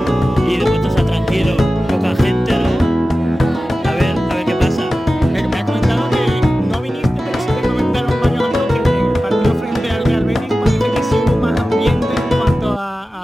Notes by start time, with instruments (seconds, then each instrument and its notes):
Already playing: nylon-string guitar B2
0.06 fretless electric bass B1, nylon-string guitar D#3 C#4 F#4 G#4, cajon slap
0.22 cajon bass
0.36 fretless electric bass B1, nylon-string guitar F#4, muted nylon-string guitar stroke, cajon bass
0.60 nylon-string guitar G#4
0.65 fretless electric bass G#1, nylon-string guitar B2 D#3 C#4 F#4 A4, cajon slap
0.82 nylon-string guitar D#3 B3 C#4 D#4 F#4
0.97 fretless electric bass A1, nylon-string guitar A2 E4, muted nylon-string guitar stroke, cajon bass
1.28 fretless electric bass A1, nylon-string guitar A3 C#4 E4, cajon slap
1.34 nylon-string guitar E3 A3 C#4 E4
1.39 nylon-string guitar E3 A3 C#4 E4
1.43 nylon-string guitar E3 A3 C#4 E4, cajon bass
1.58 fretless electric bass A1, nylon-string guitar E3 A3 C#4 E4 G#4, cajon bass
1.76 nylon-string guitar A3
1.88 fretless electric bass F#2, nylon-string guitar G#2, muted nylon-string guitar stroke, cajon slap
2.03 nylon-string guitar A2 A3 C#4 E4
2.18 fretless electric bass B1, nylon-string guitar B2 F#4, muted nylon-string guitar stroke, cajon bass
2.49 fretless electric bass B1, nylon-string guitar B2 C#3 D#3 C#4 F#4 G#4, cajon slap
2.55 nylon-string guitar B2 D#3 C#4 F#4
2.59 nylon-string guitar B2 D#3 C#4 F#4
2.64 nylon-string guitar B2 D#3 C#4 F#4, cajon bass, cajon slap
2.68 nylon-string guitar F#4
2.78 fretless electric bass E2, nylon-string guitar E2 B2 E3 G#3 B3 E4, cajon bass, cajon slap
3.09 fretless electric bass E2, muted nylon-string guitar stroke, cajon slap
3.24 nylon-string guitar G#3 B3 E4
3.39 nylon-string guitar E2 B2 E3 G#3 B3 E4, fretless electric bass E2, cajon bass
3.55 nylon-string guitar G#3 B3 D#4 E4
3.70 nylon-string guitar E4, muted nylon-string guitar stroke, cajon slap
3.84 nylon-string guitar G#3 B3 E4 G4, cajon bass
4.00 fretless electric bass E2, nylon-string guitar B2 E3 G#3 B3 E4 G#4, cajon bass
4.15 fretless electric bass B1, nylon-string guitar G#3 B3 E4
4.31 nylon-string guitar D#4, muted nylon-string guitar stroke, cajon slap
4.46 nylon-string guitar E3 G#3 B3 E4 F#4
4.61 fretless electric bass E2, nylon-string guitar E2 B2 E3 G#3 B3 E4 G#4, cajon bass
4.76 nylon-string guitar G#3 B3 E4 F#4
4.91 nylon-string guitar E4, muted nylon-string guitar stroke, cajon slap
5.06 nylon-string guitar G#3 B3 D#4 E4, cajon bass
5.22 fretless electric bass E2, nylon-string guitar B2 E3 G#3 B3 E4, cajon bass
5.37 fretless electric bass B1, nylon-string guitar G#3 B3 D#4 E4
5.52 nylon-string guitar G#2 E4, muted nylon-string guitar stroke, cajon slap
5.67 nylon-string guitar A2 G#3 B3 D4 E4
5.82 fretless electric bass B1, nylon-string guitar B2 D#4, muted nylon-string guitar stroke, cajon bass, cajon slap
5.97 nylon-string guitar B3 D#4 E4 F#4
6.04 nylon-string guitar F#3 B3 D#4 F#4
6.09 nylon-string guitar F#3 B3 D#4 F#4 G#4
6.13 nylon-string guitar B2 F#3 B3 D#4 F#4, cajon slap
6.27 nylon-string guitar F#4, cajon bass
6.42 fretless electric bass B1, nylon-string guitar B2 F#3 B3 D#4 F#4, cajon bass
6.58 fretless electric bass F#2
6.73 muted nylon-string guitar stroke, cajon bass, cajon slap
6.88 nylon-string guitar D#3 B3 D#4 F#4, cajon slap
7.03 fretless electric bass B1, nylon-string guitar B2, muted nylon-string guitar stroke, cajon bass
7.18 nylon-string guitar F#3 B3 D#4 E4 F#4
7.25 nylon-string guitar F#3 B3 D#4 F#4
7.29 nylon-string guitar F#3 B3 D#4 F#4
7.34 nylon-string guitar B2 F#3 B3 D#4 F#4, cajon slap
7.48 nylon-string guitar A4, cajon bass
7.63 fretless electric bass B1, nylon-string guitar B2 F#3 B3 D#4 F#4 B4, cajon slap
7.79 fretless electric bass F#2, nylon-string guitar D#4, cajon slap
7.94 nylon-string guitar C#3 F#4, muted nylon-string guitar stroke, cajon bass
8.08 nylon-string guitar D#3 B3 D#4 F#4 B4, cajon bass
8.23 nylon-string guitar E2 G#4, fretless electric bass E2, muted nylon-string guitar stroke, cajon bass
8.38 nylon-string guitar G#3 B3 E4 B4
8.45 nylon-string guitar E3 G#3 B3 E4
8.50 nylon-string guitar E3 G#3 B3 E4 C#5
8.54 nylon-string guitar B2 E3 G#3 B3 E4, cajon slap
8.69 nylon-string guitar A#4, cajon bass
8.84 fretless electric bass E2, nylon-string guitar B2 E3 G#3 B3 E4 B4, cajon bass
9.00 fretless electric bass B1
9.15 muted nylon-string guitar stroke, cajon bass, cajon slap
9.30 nylon-string guitar G#3 B3 E4 A4
9.45 fretless electric bass E2, nylon-string guitar E2 G#4, muted nylon-string guitar stroke, cajon bass
9.60 nylon-string guitar G#3 B3 E4
9.66 nylon-string guitar E3 G#3 B3 E4
9.71 nylon-string guitar E3 G#3 B3 E4
9.75 nylon-string guitar B2 E3 G#3 B3 E4, cajon slap
9.90 cajon bass, cajon slap
10.05 fretless electric bass E2, nylon-string guitar B2 E3 G#3 B3 E4, cajon bass
10.21 fretless electric bass B1
10.35 nylon-string guitar F#2, muted nylon-string guitar stroke, cajon slap
10.49 nylon-string guitar G#2 G#3 B3 E4 G#4
10.65 fretless electric bass A1, nylon-string guitar A2 A4, muted nylon-string guitar stroke, cajon bass
10.81 nylon-string guitar E3 B3 C#4 E4 B4
10.87 nylon-string guitar E3 B3 C#4 E4
10.92 nylon-string guitar E3 B3 C#4 E4
10.96 nylon-string guitar E3 B3 C#4 E4, cajon slap
11.11 nylon-string guitar A4, cajon bass
11.26 fretless electric bass A1, nylon-string guitar E3 B3 C#4 E4, cajon bass
11.41 fretless electric bass E2, nylon-string guitar B3 C#4 E4
11.55 nylon-string guitar G#2, muted nylon-string guitar stroke, cajon bass, cajon slap
11.70 nylon-string guitar F#2 B3 C#4 E4 A4
11.86 fretless electric bass E1, nylon-string guitar E2 B4, muted nylon-string guitar stroke, cajon bass
12.02 nylon-string guitar E3 G#3 B3 E4 C#5
12.07 nylon-string guitar E3 G#3 B3 E4
12.12 nylon-string guitar E3 G#3 B3 E4
12.16 nylon-string guitar B2 E3 G#3 B3 E4, cajon slap
12.31 nylon-string guitar B4, cajon bass
12.47 fretless electric bass E1, nylon-string guitar B2 E3 G#3 B3 E4, cajon bass
12.63 fretless electric bass B1, nylon-string guitar G#3 B3 E4